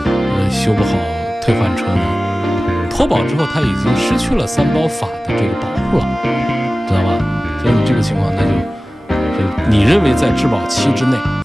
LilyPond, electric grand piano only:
\new Staff \with { instrumentName = "Electric grand piano" } { \time 4/4 \key c \minor \tempo 4 = 63 <bes d' ees' f'>16 r8 <bes d' ees' f'>16 r8 <bes d' ees' f'>4 <bes d' ees' f'>8. <bes d' ees' f'>16 r8 | <bes d' ees' f'>16 r8 <bes d' ees' f'>16 r8 <bes d' ees' f'>4 <bes d' ees' f'>8. <bes d' ees' f'>16 r8 | <g bes c' ees'>16 r8 <g bes c' ees'>16 r8 <g bes c' ees'>4 <g bes c' ees'>8. <g bes c' ees'>16 r8 | }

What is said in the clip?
呃，修不好退换车呢？脱保之后，他已经失去了三包法的这个保护了，知道吧？所以你这个情况，那就这你认为在质保期之内，